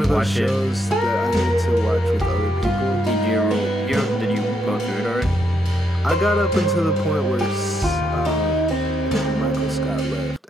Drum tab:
RD |xxxxxxxxxxxx|xxxxxxxxxxxx|
SD |---o-----o--|---o-oo--o--|
BD |o----oo-----|o-----o-----|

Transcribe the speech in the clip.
of those watch it? shows that I need to watch with other people. Did you? You did you go through it already? I got up until the point where uh you know Michael Scott left